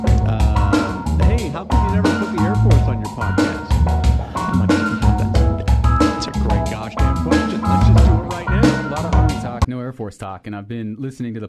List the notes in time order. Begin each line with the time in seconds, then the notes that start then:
0.04 G#1 C4 F#4 A#4, kick, closed hi-hat, muted conga
0.21 muted clean electric guitar stroke
0.39 muted clean electric guitar stroke, kick, closed hi-hat, muted conga
0.55 F#1 C4 F#4 A#4, kick, closed hi-hat
0.71 C4 F#4 A#4, snare, closed hi-hat, high conga
0.89 muted fingered electric bass stroke, closed hi-hat
1.05 D#2, muted clean electric guitar stroke, closed hi-hat, low conga
1.21 C4 F#4 A#4, kick, closed hi-hat
1.38 muted clean electric guitar stroke, closed hi-hat, muted conga
1.54 muted clean electric guitar stroke
1.70 C4 F#4 A#4, muted fingered electric bass stroke, kick, snare, closed hi-hat, low conga
1.87 F#2, muted clean electric guitar stroke, closed hi-hat
2.03 C4 F#4 A#4, snare, closed hi-hat, high conga
2.20 muted clean electric guitar stroke, snare, closed hi-hat
2.37 G#2 C4 F#4 A#4, closed hi-hat
2.53 A1, muted clean electric guitar stroke, closed hi-hat, high conga
2.70 G#1 C4 F#4 A#4, kick, closed hi-hat, muted conga
2.86 muted clean electric guitar stroke
3.04 muted clean electric guitar stroke, closed hi-hat, muted conga
3.20 F#1 C4 F#4 A#4, closed hi-hat
3.36 C4 F#4 A#4, snare, closed hi-hat, high conga
3.54 muted fingered electric bass stroke, closed hi-hat
3.70 D#2, muted clean electric guitar stroke, kick, closed hi-hat, low conga
3.86 C4 F#4 A#4, closed hi-hat
4.03 muted clean electric guitar stroke, kick, closed hi-hat, muted conga
4.19 muted clean electric guitar stroke
4.35 C4 F#4 A#4, muted fingered electric bass stroke, snare, closed hi-hat, low conga
4.53 F#2, muted clean electric guitar stroke, closed hi-hat
4.68 C4 F#4 A#4, snare, closed hi-hat, high conga
4.85 muted clean electric guitar stroke, snare, closed hi-hat
5.02 G#2 C4 F#4 A#4, kick, closed hi-hat
5.18 G1, muted clean electric guitar stroke, closed hi-hat, high conga
5.34 F#1 B3 E4 G#4, kick, closed hi-hat, muted conga
5.51 muted clean electric guitar stroke
5.68 muted clean electric guitar stroke, kick, closed hi-hat
5.84 E1 B3 E4 G#4, kick, closed hi-hat
5.99 B3 E4 G#4, snare, closed hi-hat, high conga
6.19 muted fingered electric bass stroke
6.33 C#2, muted clean electric guitar stroke, closed hi-hat, low conga
6.49 B3 E4 G#4, kick, closed hi-hat
6.65 muted clean electric guitar stroke, closed hi-hat, muted conga
6.82 muted clean electric guitar stroke, closed hi-hat
6.97 B3 E4 G#4, muted fingered electric bass stroke, kick, closed hi-hat, low conga
7.13 E2, muted clean electric guitar stroke, closed hi-hat
7.29 B3 E4 G#4, snare, closed hi-hat, high conga
7.47 muted clean electric guitar stroke, snare
7.62 B3 E4 G#4, open hi-hat
7.66 F#2
7.79 A1, muted clean electric guitar stroke, kick, closed hi-hat, high conga
7.96 G#1 C4 F#4 A#4, kick, closed hi-hat, muted conga
8.12 muted clean electric guitar stroke
8.29 muted clean electric guitar stroke, closed hi-hat
8.47 C2 C4 F#4 A#4
8.62 C4 F#4 A#4, snare, closed hi-hat, high conga
8.96 muted clean electric guitar stroke, muted fingered electric bass stroke, closed hi-hat, low conga
9.13 G#1 C4 F#4 A#4, kick
9.29 muted clean electric guitar stroke, closed hi-hat, muted conga
9.44 muted clean electric guitar stroke
9.62 C4, kick, closed hi-hat